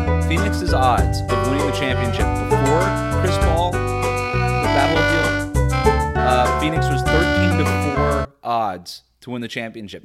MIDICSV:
0, 0, Header, 1, 5, 480
1, 0, Start_track
1, 0, Key_signature, 1, "major"
1, 0, Tempo, 607287
1, 779, Time_signature, 4, 2, 24, 8
1, 6522, End_track
2, 0, Start_track
2, 0, Title_t, "Ukulele"
2, 0, Program_c, 0, 24
2, 0, Note_on_c, 0, 62, 63
2, 0, Note_on_c, 0, 64, 46
2, 0, Note_on_c, 0, 67, 61
2, 57, Note_on_c, 0, 71, 54
2, 298, Note_off_c, 0, 62, 0
2, 301, Note_on_c, 0, 62, 57
2, 539, Note_off_c, 0, 64, 0
2, 542, Note_off_c, 0, 71, 0
2, 542, Note_on_c, 0, 71, 47
2, 774, Note_off_c, 0, 67, 0
2, 777, Note_on_c, 0, 67, 65
2, 1023, Note_off_c, 0, 62, 0
2, 1026, Note_on_c, 0, 66, 57
2, 1263, Note_off_c, 0, 71, 0
2, 1263, Note_on_c, 0, 71, 59
2, 1505, Note_off_c, 0, 66, 0
2, 1505, Note_on_c, 0, 66, 50
2, 1740, Note_on_c, 0, 62, 55
2, 1977, Note_off_c, 0, 71, 0
2, 1981, Note_on_c, 0, 69, 59
2, 2101, Note_off_c, 0, 69, 0
2, 2101, Note_on_c, 0, 71, 49
2, 2218, Note_off_c, 0, 62, 0
2, 2221, Note_on_c, 0, 62, 55
2, 2457, Note_off_c, 0, 71, 0
2, 2467, Note_on_c, 0, 71, 47
2, 2696, Note_off_c, 0, 67, 0
2, 2706, Note_on_c, 0, 67, 64
2, 2944, Note_off_c, 0, 66, 0
2, 2947, Note_on_c, 0, 66, 59
2, 3174, Note_off_c, 0, 71, 0
2, 3184, Note_on_c, 0, 71, 60
2, 3420, Note_off_c, 0, 66, 0
2, 3423, Note_on_c, 0, 66, 50
2, 3663, Note_off_c, 0, 62, 0
2, 3666, Note_on_c, 0, 62, 63
2, 3899, Note_off_c, 0, 71, 0
2, 3908, Note_on_c, 0, 71, 57
2, 4145, Note_off_c, 0, 62, 0
2, 4148, Note_on_c, 0, 62, 55
2, 4379, Note_off_c, 0, 71, 0
2, 4389, Note_on_c, 0, 71, 52
2, 4622, Note_off_c, 0, 67, 0
2, 4624, Note_off_c, 0, 71, 0
2, 4627, Note_on_c, 0, 69, 73
2, 4860, Note_off_c, 0, 66, 0
2, 4863, Note_on_c, 0, 66, 59
2, 5103, Note_on_c, 0, 72, 65
2, 5126, Note_off_c, 0, 62, 0
2, 5332, Note_off_c, 0, 66, 0
2, 5342, Note_on_c, 0, 66, 56
2, 5578, Note_on_c, 0, 62, 64
2, 5819, Note_off_c, 0, 72, 0
2, 6053, Note_off_c, 0, 62, 0
2, 6056, Note_on_c, 0, 62, 61
2, 6295, Note_on_c, 0, 72, 53
2, 6522, Note_off_c, 0, 62, 0
2, 6522, Note_off_c, 0, 66, 0
2, 6522, Note_off_c, 0, 69, 0
2, 6522, Note_off_c, 0, 72, 0
2, 6522, End_track
3, 0, Start_track
3, 0, Title_t, "Tenor saxophone"
3, 0, Program_c, 1, 66
3, 0, Note_on_c, 1, 59, 86
3, 509, Note_off_c, 1, 59, 0
3, 1018, Note_on_c, 1, 55, 72
3, 1744, Note_on_c, 1, 59, 79
3, 1756, Note_off_c, 1, 55, 0
3, 1982, Note_off_c, 1, 59, 0
3, 1992, Note_on_c, 1, 57, 80
3, 2555, Note_off_c, 1, 57, 0
3, 2585, Note_on_c, 1, 55, 74
3, 2806, Note_off_c, 1, 55, 0
3, 2954, Note_on_c, 1, 59, 86
3, 3675, Note_on_c, 1, 64, 92
3, 3686, Note_off_c, 1, 59, 0
3, 3907, Note_off_c, 1, 64, 0
3, 3917, Note_on_c, 1, 62, 94
3, 4268, Note_off_c, 1, 62, 0
3, 4517, Note_on_c, 1, 60, 77
3, 4732, Note_off_c, 1, 60, 0
3, 4880, Note_on_c, 1, 57, 80
3, 5317, Note_off_c, 1, 57, 0
3, 5589, Note_on_c, 1, 62, 91
3, 5938, Note_on_c, 1, 59, 92
3, 5950, Note_off_c, 1, 62, 0
3, 6289, Note_on_c, 1, 57, 81
3, 6300, Note_off_c, 1, 59, 0
3, 6522, Note_off_c, 1, 57, 0
3, 6522, End_track
4, 0, Start_track
4, 0, Title_t, "Fingered electric bass"
4, 0, Program_c, 2, 33
4, 47, Note_on_c, 2, 40, 78
4, 445, Note_off_c, 2, 40, 0
4, 536, Note_on_c, 2, 30, 73
4, 734, Note_off_c, 2, 30, 0
4, 773, Note_on_c, 2, 31, 95
4, 972, Note_off_c, 2, 31, 0
4, 1011, Note_on_c, 2, 31, 78
4, 1409, Note_off_c, 2, 31, 0
4, 1495, Note_on_c, 2, 30, 70
4, 1694, Note_off_c, 2, 30, 0
4, 1738, Note_on_c, 2, 31, 80
4, 1936, Note_off_c, 2, 31, 0
4, 1980, Note_on_c, 2, 35, 76
4, 2460, Note_on_c, 2, 30, 79
4, 2472, Note_off_c, 2, 35, 0
4, 2657, Note_off_c, 2, 30, 0
4, 2700, Note_on_c, 2, 31, 91
4, 2897, Note_off_c, 2, 31, 0
4, 2944, Note_on_c, 2, 31, 80
4, 3336, Note_off_c, 2, 31, 0
4, 3426, Note_on_c, 2, 35, 71
4, 3620, Note_off_c, 2, 35, 0
4, 3663, Note_on_c, 2, 31, 78
4, 3859, Note_off_c, 2, 31, 0
4, 3906, Note_on_c, 2, 31, 80
4, 4297, Note_off_c, 2, 31, 0
4, 4384, Note_on_c, 2, 36, 78
4, 4579, Note_off_c, 2, 36, 0
4, 4621, Note_on_c, 2, 38, 89
4, 4817, Note_off_c, 2, 38, 0
4, 4862, Note_on_c, 2, 38, 78
4, 5254, Note_off_c, 2, 38, 0
4, 5341, Note_on_c, 2, 36, 71
4, 5536, Note_off_c, 2, 36, 0
4, 5581, Note_on_c, 2, 38, 80
4, 5776, Note_off_c, 2, 38, 0
4, 5820, Note_on_c, 2, 42, 81
4, 6211, Note_off_c, 2, 42, 0
4, 6298, Note_on_c, 2, 38, 77
4, 6493, Note_off_c, 2, 38, 0
4, 6522, End_track
5, 0, Start_track
5, 0, Title_t, "Drums"
5, 171, Note_on_c, 9, 82, 42
5, 250, Note_off_c, 9, 82, 0
5, 290, Note_on_c, 9, 37, 87
5, 290, Note_on_c, 9, 82, 60
5, 369, Note_off_c, 9, 37, 0
5, 369, Note_off_c, 9, 82, 0
5, 416, Note_on_c, 9, 82, 48
5, 495, Note_off_c, 9, 82, 0
5, 535, Note_on_c, 9, 36, 81
5, 614, Note_off_c, 9, 36, 0
5, 653, Note_on_c, 9, 82, 48
5, 732, Note_off_c, 9, 82, 0
5, 773, Note_on_c, 9, 82, 62
5, 774, Note_on_c, 9, 36, 100
5, 852, Note_off_c, 9, 82, 0
5, 853, Note_off_c, 9, 36, 0
5, 896, Note_on_c, 9, 82, 47
5, 975, Note_off_c, 9, 82, 0
5, 1018, Note_on_c, 9, 82, 43
5, 1097, Note_off_c, 9, 82, 0
5, 1138, Note_on_c, 9, 82, 51
5, 1217, Note_off_c, 9, 82, 0
5, 1256, Note_on_c, 9, 37, 88
5, 1257, Note_on_c, 9, 82, 58
5, 1335, Note_off_c, 9, 37, 0
5, 1336, Note_off_c, 9, 82, 0
5, 1372, Note_on_c, 9, 82, 44
5, 1451, Note_off_c, 9, 82, 0
5, 1616, Note_on_c, 9, 82, 43
5, 1695, Note_off_c, 9, 82, 0
5, 1736, Note_on_c, 9, 82, 55
5, 1740, Note_on_c, 9, 36, 82
5, 1815, Note_off_c, 9, 82, 0
5, 1819, Note_off_c, 9, 36, 0
5, 1860, Note_on_c, 9, 82, 42
5, 1939, Note_off_c, 9, 82, 0
5, 1979, Note_on_c, 9, 82, 47
5, 2058, Note_off_c, 9, 82, 0
5, 2100, Note_on_c, 9, 82, 42
5, 2179, Note_off_c, 9, 82, 0
5, 2218, Note_on_c, 9, 37, 81
5, 2219, Note_on_c, 9, 82, 60
5, 2297, Note_off_c, 9, 37, 0
5, 2298, Note_off_c, 9, 82, 0
5, 2343, Note_on_c, 9, 82, 45
5, 2422, Note_off_c, 9, 82, 0
5, 2461, Note_on_c, 9, 82, 49
5, 2540, Note_off_c, 9, 82, 0
5, 2577, Note_on_c, 9, 82, 50
5, 2656, Note_off_c, 9, 82, 0
5, 2698, Note_on_c, 9, 82, 61
5, 2700, Note_on_c, 9, 36, 106
5, 2777, Note_off_c, 9, 82, 0
5, 2779, Note_off_c, 9, 36, 0
5, 2821, Note_on_c, 9, 82, 49
5, 2900, Note_off_c, 9, 82, 0
5, 2943, Note_on_c, 9, 82, 45
5, 3022, Note_off_c, 9, 82, 0
5, 3063, Note_on_c, 9, 82, 49
5, 3142, Note_off_c, 9, 82, 0
5, 3181, Note_on_c, 9, 37, 82
5, 3181, Note_on_c, 9, 82, 57
5, 3260, Note_off_c, 9, 37, 0
5, 3260, Note_off_c, 9, 82, 0
5, 3295, Note_on_c, 9, 82, 50
5, 3374, Note_off_c, 9, 82, 0
5, 3540, Note_on_c, 9, 82, 45
5, 3619, Note_off_c, 9, 82, 0
5, 3660, Note_on_c, 9, 82, 55
5, 3739, Note_off_c, 9, 82, 0
5, 3784, Note_on_c, 9, 82, 43
5, 3863, Note_off_c, 9, 82, 0
5, 4022, Note_on_c, 9, 82, 45
5, 4101, Note_off_c, 9, 82, 0
5, 4140, Note_on_c, 9, 37, 80
5, 4141, Note_on_c, 9, 82, 62
5, 4219, Note_off_c, 9, 37, 0
5, 4220, Note_off_c, 9, 82, 0
5, 4266, Note_on_c, 9, 82, 46
5, 4345, Note_off_c, 9, 82, 0
5, 4384, Note_on_c, 9, 36, 79
5, 4385, Note_on_c, 9, 82, 57
5, 4463, Note_off_c, 9, 36, 0
5, 4464, Note_off_c, 9, 82, 0
5, 4500, Note_on_c, 9, 82, 52
5, 4579, Note_off_c, 9, 82, 0
5, 4619, Note_on_c, 9, 82, 61
5, 4622, Note_on_c, 9, 36, 94
5, 4698, Note_off_c, 9, 82, 0
5, 4701, Note_off_c, 9, 36, 0
5, 4742, Note_on_c, 9, 82, 48
5, 4821, Note_off_c, 9, 82, 0
5, 4982, Note_on_c, 9, 82, 52
5, 5061, Note_off_c, 9, 82, 0
5, 5099, Note_on_c, 9, 37, 88
5, 5100, Note_on_c, 9, 82, 57
5, 5178, Note_off_c, 9, 37, 0
5, 5179, Note_off_c, 9, 82, 0
5, 5213, Note_on_c, 9, 82, 48
5, 5292, Note_off_c, 9, 82, 0
5, 5458, Note_on_c, 9, 82, 41
5, 5537, Note_off_c, 9, 82, 0
5, 5578, Note_on_c, 9, 82, 54
5, 5582, Note_on_c, 9, 36, 78
5, 5657, Note_off_c, 9, 82, 0
5, 5661, Note_off_c, 9, 36, 0
5, 5701, Note_on_c, 9, 82, 43
5, 5780, Note_off_c, 9, 82, 0
5, 5936, Note_on_c, 9, 82, 46
5, 6015, Note_off_c, 9, 82, 0
5, 6053, Note_on_c, 9, 37, 84
5, 6053, Note_on_c, 9, 82, 63
5, 6132, Note_off_c, 9, 37, 0
5, 6132, Note_off_c, 9, 82, 0
5, 6176, Note_on_c, 9, 82, 50
5, 6255, Note_off_c, 9, 82, 0
5, 6412, Note_on_c, 9, 82, 51
5, 6491, Note_off_c, 9, 82, 0
5, 6522, End_track
0, 0, End_of_file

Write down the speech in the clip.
Phoenix's odds of winning the championship before Chris Paul, th- that whole deal, uh, Phoenix was 13 to 4 odds to win the championship.